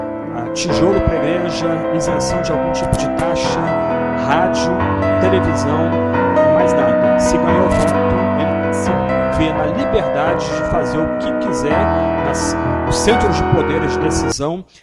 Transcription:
0.00 0.65 A2 medium
0.00 0.22 D4 soft
0.00 0.71 E4 medium
0.00 0.13 C5 medium
0.00 0.72 E5 medium
0.22 0.60 E3 medium
0.47 0.68 C5 medium
0.68 2.02 A1 medium
0.68 2.03 A2 medium
0.68 1.07 C5 medium
0.93 1.30 E5 medium
1.17 1.53 C4 medium
1.17 1.53 C5 medium
1.38 1.75 E5 medium
1.61 1.98 C4 medium
1.61 1.98 E4 medium
1.84 2.05 C5 medium
2.07 3.40 C2 medium
2.07 2.44 C5 medium
2.30 2.67 E5 medium
2.53 2.89 C4 medium
2.53 2.89 C5 medium
2.75 3.12 E5 medium
2.99 3.35 C4 medium
2.99 3.35 E4 medium
3.22 3.44 C5 medium
3.43 4.75 E1 medium
3.43 4.76 E2 medium
3.43 3.80 B4 medium
3.67 4.03 E5 loud
3.90 4.26 B3 medium
3.90 4.26 B4 medium
4.13 4.48 E5 medium
4.35 4.71 B3 medium
4.35 4.71 E4 medium
4.57 4.79 B4 medium
4.79 6.10 G1 medium
4.79 6.10 G2 medium
4.79 5.16 B4 medium
5.02 5.38 E5 loud
5.24 5.60 B3 medium
5.24 5.60 B4 medium
5.48 5.83 E5 medium
5.70 6.06 B3 medium
5.70 6.06 E4 medium
5.92 6.13 B4 medium
6.13 7.45 F#1 medium
6.13 7.45 F#2 medium
6.13 6.50 B4 medium
6.36 6.72 D#4 medium
6.36 6.72 D#5 loud
6.59 6.95 B3 medium
6.59 6.95 B4 medium
6.81 7.02 D#4 medium
6.81 7.17 D#5 medium
7.03 7.40 B3 medium
7.03 7.24 D#4 medium
7.26 7.49 D#4 medium
7.26 7.47 B4 medium
7.48 8.80 G1 medium
7.48 8.81 G2 medium
7.48 7.85 B4 medium
7.72 8.08 E5 loud
7.94 8.30 B3 medium
7.94 8.31 B4 medium
8.18 8.54 E5 medium
8.40 8.76 B3 medium
8.40 8.76 E4 medium
8.63 8.86 B4 medium
8.86 9.53 C2 medium
8.86 9.22 C5 medium
9.09 9.46 C4 medium
9.09 9.46 E5 medium
9.32 9.54 C5 medium
9.55 10.25 A1 medium
9.55 9.93 C5 medium
9.79 10.17 C4 medium
9.79 10.17 E5 medium
10.02 10.27 C5 medium
10.26 11.67 B1 medium
10.26 10.65 B4 medium
10.51 10.89 D#4 medium
10.51 10.90 D#5 medium
10.75 11.13 B3 medium
10.75 11.13 B4 medium
10.99 11.22 D#4 medium
10.99 11.37 D#5 medium
11.23 11.62 B3 medium
11.23 11.45 D#4 medium
11.47 11.71 D#4 medium
11.47 11.71 B4 medium
11.70 13.05 E1 medium
11.70 13.06 E2 loud
11.70 12.08 E5 loud
11.95 12.32 E4 medium
12.18 12.55 B4 medium
12.41 12.64 D4 medium
12.41 12.78 E4 medium
12.64 13.01 B2 medium
12.87 13.10 B4 medium
13.10 14.32 E1 medium
13.10 14.32 E2 medium
13.10 13.47 F#5 loud
13.34 13.70 F#4 medium
13.57 13.93 A#4 medium
13.79 14.15 F#4 medium
14.01 14.32 E3 medium
14.23 14.32 A#4 medium

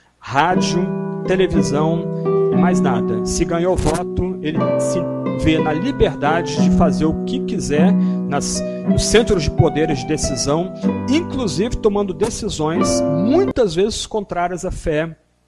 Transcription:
0.51 1.52 E3 soft
0.51 1.53 G3 soft
0.55 1.55 E4 soft
0.55 1.22 B4 medium
1.25 1.58 C5 medium
1.53 2.51 E3 soft
1.53 2.53 G3 soft
1.53 2.54 E4 soft
1.59 2.23 B4 medium
2.25 2.56 G4 medium
2.52 4.53 B2 soft
2.52 4.54 F#3 soft
2.52 4.55 D#4 soft
2.57 4.56 F#4 medium
4.55 6.56 C3 medium
4.55 6.56 A3 soft
4.55 6.57 E4 soft
4.60 5.24 D5 medium
5.26 5.58 C5 medium
5.58 6.23 B4 medium
6.26 6.60 A4 medium
6.56 7.74 B2 soft
6.56 7.76 F#3 soft
6.56 7.77 E4 soft
6.62 7.77 F#4 medium
7.75 8.84 B2 soft
7.75 8.85 F#3 soft
7.79 8.86 D#4 soft
7.79 8.52 B4 medium
8.55 8.89 D#5 medium
8.85 10.81 E2 soft
8.85 10.82 G3 soft
8.85 10.83 E4 soft
8.90 9.55 E5 medium
9.58 9.90 F#5 medium
9.90 10.23 G5 medium
10.23 10.85 E5 medium
10.83 12.74 G2 soft
10.83 12.75 B3 soft
10.87 12.76 E4 soft
10.87 11.79 B4 medium
12.75 13.51 A2 medium
12.75 13.51 C4 soft
12.75 13.51 F4 soft
12.81 13.45 D5 medium
13.48 13.51 C5 medium

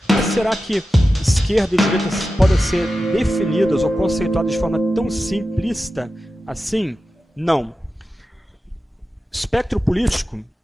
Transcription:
0.00 0.90 A3 medium
0.00 0.90 E4 medium
0.00 0.90 C5 medium
0.09 snare loud
0.09 closed hi-hat medium
0.31 closed hi-hat medium
0.52 closed hi-hat medium
0.73 closed hi-hat soft
0.94 kick loud
0.94 closed hi-hat medium
1.15 closed hi-hat soft
1.28 kick medium
1.36 closed hi-hat medium
1.57 closed hi-hat soft
1.78 snare loud
1.78 closed hi-hat medium
2.00 closed hi-hat soft
2.12 snare soft
2.21 closed hi-hat medium
2.42 6.77 A3 medium
2.42 6.77 E4 medium
2.42 6.77 C5 medium
2.42 kick loud
2.42 crash medium

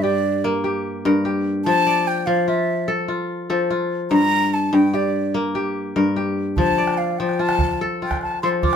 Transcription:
0.00 1.04 G2 medium
0.00 0.64 G4 medium
0.00 0.43 D5 medium
0.00 0.45 E5 medium
0.44 2.37 A#3 medium
0.64 1.25 G4 medium
1.05 1.71 G2 medium
1.05 2.33 A#4 medium
1.25 2.66 G4 medium
1.65 2.26 F3 medium
1.65 2.09 A5 loud
1.87 2.97 D5 medium
2.07 2.28 G5 loud
2.26 3.49 F3 medium
2.26 2.50 F5 medium
2.48 3.08 F4 medium
2.48 2.89 E5 medium
2.88 3.49 A4 medium
3.08 3.70 F4 medium
3.50 4.16 F3 medium
3.50 4.81 A4 medium
3.70 5.22 F4 medium
4.11 4.72 G2 loud
4.11 4.55 A#5 loud
4.54 4.76 A5 medium
4.73 5.95 G2 medium
4.73 4.96 G5 medium
4.93 5.55 G4 medium
4.93 5.35 D5 medium
5.34 7.27 A#3 medium
5.55 6.16 G4 medium
5.96 6.62 G2 medium
5.96 7.23 A#4 medium
6.16 7.58 G4 medium
6.57 7.19 F3 medium
6.57 6.99 A5 loud
6.57 calabash thump medium
6.78 7.89 D5 medium
6.87 calabash click soft
6.98 7.20 F5 medium
7.19 8.42 F3 medium
7.19 7.42 G5 medium
7.29 calabash click soft
7.39 8.02 F4 medium
7.39 7.81 A5 loud
7.49 calabash click medium
7.59 calabash thump medium
7.70 calabash click soft
7.81 8.43 A4 medium
8.02 8.63 F4 medium
8.02 8.21 G5 medium
8.11 calabash thump medium
8.11 calabash click soft
8.21 8.41 A5 medium
8.21 calabash click soft
8.31 calabash click soft
8.43 8.76 F3 medium
8.43 8.76 A4 medium
8.43 8.49 C6 loud
8.52 calabash click soft
8.63 8.76 F4 medium
8.63 8.76 D6 medium
8.63 calabash thump medium

